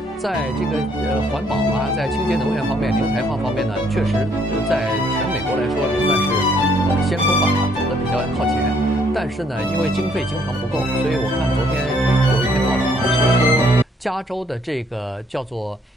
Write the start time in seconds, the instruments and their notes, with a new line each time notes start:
Already playing: double bass section D2, viola section F#3 D4, violin section D4 D5
0.05 cello section G4
0.15 cello section F#4
0.34 cello section D2, double bass section D2, viola section A3 D4, violin section B5
0.55 viola section A3 D4
0.63 violin section A5
0.73 viola section A3 D4, violin section G5
0.91 cello section D2, double bass section D2, viola section A3 D4, violin section F#5
1.11 viola section A3 D4
1.20 violin section E5
1.29 viola section A3 D4, violin section D5
1.47 cello section C#2, double bass section C#2, viola section A3 E4, violin section E5
1.67 viola section A3 E4
1.76 violin section F#5
1.85 viola section A3 E4, violin section G5
2.03 double bass section D2, cello section D2, viola section A3 F#4, violin section A5
2.24 viola section A3 F#4
2.42 viola section A3 F#4
2.61 double bass section A1, cello section A2, viola section C#4 E4, violin section A5
2.80 viola section C#4 E4
2.89 violin section G5
2.98 viola section C#4 E4, violin section F#5
3.18 double bass section A1, cello section A2, viola section C#4 E4, violin section E5
3.38 viola section C#4 E4
3.45 violin section D5
3.55 viola section C#4 E4, violin section C#5
3.75 double bass section G#1, cello section G#2, viola section B3 E4, violin section C#5
3.94 viola section B3 E4
4.03 violin section D5
4.13 viola section B3 E4, violin section E5
4.32 double bass section A1, cello section A2, viola section C#4 E4, violin section E5
4.51 viola section C#4 E4
4.71 viola section C#4 E4
4.87 double bass section C2, cello section C3, viola section E4, violin section B5
5.16 violin section A5
5.26 violin section G5
5.44 double bass section D2, cello section D3, viola section D4 F#4, violin section F#5
5.74 violin section E5
5.82 violin section D5
6.01 double bass section G1, cello section G2, viola section D4, violin section D6
6.30 violin section C6
6.41 violin section B5
6.59 double bass section F#1, cello section F#2, viola section D4, violin section A5
6.89 violin section G5
6.97 violin section F#5
7.17 double bass section G1, cello section G2, viola section B3 D4, violin section D6
7.47 violin section C6
7.55 violin section B5
7.59 violin section B5
7.75 double bass section E1, cello section E2, viola section B3 G4, violin section A5
7.80 violin section A5
8.05 violin section G5
8.15 violin section E5
8.35 double bass section D2, cello section D2, viola section D4 F#4, violin section F#5
9.56 double bass section G1, cello section G2, violin section D4 B4 E6, viola section E5
9.77 violin section D4 B4
9.97 violin section D4 B4 D6
10.14 double bass section G1, cello section G2, violin section D4 B4 G6, viola section D5
10.34 violin section D4 B4
10.53 violin section D4 B4 F#6
10.72 double bass section C2, cello section C3, violin section E4 C5 E6, viola section C5
10.92 violin section E4 C5
11.10 violin section E4 C5 A6
11.28 double bass section C2, cello section C3, violin section E4 C5 G6, viola section E5
11.49 violin section E4 C5
11.57 violin section F#6
11.67 violin section E4 C5 E6
11.86 double bass section C2, cello section C3, violin section F#4 D5 A6, viola section C5
12.07 violin section F#4 D5
12.25 violin section F#4 D5 F#6
12.43 double bass section C2, cello section C3, violin section F#4 D5 B6, viola section D5
12.63 violin section F#4 D5
12.82 violin section F#4 D5 A6
13.00 double bass section B1, cello section B2, violin section G4 D5 G6, viola section E5
13.21 violin section G4 D5
13.38 violin section G4 D5 C7
13.58 double bass section B1, cello section B2, violin section G4 D5 B6, viola section D5
13.77 violin section G4 D5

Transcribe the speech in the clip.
在这个呃环保啊，在清洁能源方面、零排放方面呢，确实呃在全美国来说也算是呃先锋吧哈，走得比较靠前。但是呢，因为经费经常不够，所以我看昨天有一篇报道啊，是说加州的这个叫做